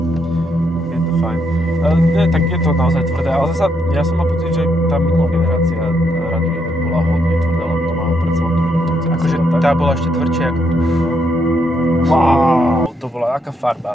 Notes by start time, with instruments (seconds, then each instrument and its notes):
Already playing: synth drone E3, ambient pad E4 D5
0.07 synth drone E2, synth texture B4
0.11 synth drone E3
7.37 ambient pad B3
8.24 ambient pad E4
8.97 ambient pad B4
10.14 ambient pad E5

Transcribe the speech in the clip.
Je to fajn. Nie, tak je to naozaj tvrdé, ale zasa ja som mal pocit, že tá minulá generácia eh, Radu 1 bola hodne tvrdá, lebo to malo predsa len tú inú koncepciu. Akože tak. tá bola ešte tvrdšia. jak- No. Wow, to bola aká farba.